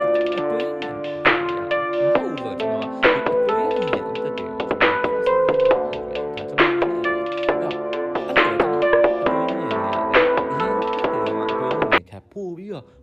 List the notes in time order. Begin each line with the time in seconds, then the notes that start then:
Already playing: D2 D3 F4 D5
0.15 closed hi-hat
0.21 closed hi-hat
0.26 closed hi-hat
0.32 closed hi-hat
0.38 D3, closed hi-hat
0.60 closed hi-hat
0.82 D3, closed hi-hat
1.04 open hi-hat
1.26 F4, snare, clap, closed hi-hat
1.49 closed hi-hat
1.71 D5, closed hi-hat
1.93 open hi-hat
2.15 A1 C4, kick, closed hi-hat
2.38 closed hi-hat
2.60 A3, closed hi-hat
2.82 closed hi-hat
3.04 B4, snare, clap, closed hi-hat
3.26 A1, kick, closed hi-hat
3.49 A4, closed hi-hat
3.60 A2
3.71 closed hi-hat
3.76 closed hi-hat
3.82 closed hi-hat
3.88 closed hi-hat
3.93 A1, kick, closed hi-hat
4.15 closed hi-hat
4.38 closed hi-hat
4.60 A1, closed hi-hat
4.71 A1, kick
4.82 B4, snare, clap, closed hi-hat
5.04 A1, kick, closed hi-hat
5.26 C5, closed hi-hat
5.49 A1, kick, closed hi-hat
5.54 closed hi-hat
5.60 closed hi-hat
5.65 closed hi-hat
5.71 D2 D3, kick, closed hi-hat
5.93 closed hi-hat
6.15 D3, closed hi-hat
6.38 closed hi-hat
6.59 F4, snare, clap, closed hi-hat
6.82 D2, kick, closed hi-hat
7.04 D5, closed hi-hat
7.26 closed hi-hat
7.32 closed hi-hat
7.38 closed hi-hat
7.43 closed hi-hat
7.49 D2 D3, kick, closed hi-hat
7.71 closed hi-hat
7.93 F2 D3, closed hi-hat
8.15 D2, open hi-hat
8.37 F4, snare, clap, closed hi-hat
8.60 D3, kick, closed hi-hat
8.82 D5, closed hi-hat
8.93 cross-stick
9.04 D2, kick, open hi-hat
9.26 A1 A2 C4, kick, closed hi-hat
9.49 E3, closed hi-hat
9.71 C3 A3, closed hi-hat
9.93 A2, closed hi-hat
10.15 A2 B4, snare, clap, closed hi-hat
10.37 A1, kick, closed hi-hat
10.60 A4, closed hi-hat
10.71 A2
10.82 closed hi-hat
10.87 closed hi-hat
10.93 closed hi-hat
10.99 closed hi-hat
11.04 A1 A2, kick, closed hi-hat
11.26 E3, closed hi-hat
11.48 C3, closed hi-hat
11.71 A1 A2, closed hi-hat
11.82 A1, kick
11.93 A2 B4, snare, clap, closed hi-hat